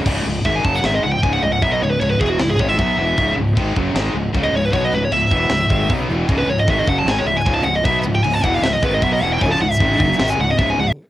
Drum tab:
CC |x-x-x-x-|x-x-x-x-|x-x-x-x-|x-x-x-x-|
SD |----o---|----o---|----o---|----o---|
BD |o-oo--o-|o--o-oo-|o-oo--o-|o--o-oo-|

CC |x-x-x-x-|x-x-x-x-|x-x-x-x-|
SD |----o---|----o---|----o---|
BD |o-oo--o-|o--o-oo-|o-oo--o-|